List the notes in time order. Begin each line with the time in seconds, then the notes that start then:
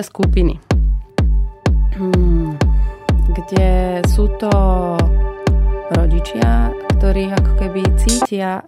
0.23 G4, kick
0.46 A5
0.71 kick
0.97 D5
1.18 kick
1.66 kick
2.14 kick
2.61 kick
3.09 kick
3.56 kick
4.04 kick
4.52 kick
4.99 kick
5.47 kick
5.94 kick
6.42 kick
6.90 kick
7.37 kick
7.85 G3, kick
8.09 open hi-hat
8.22 C4 E4 G4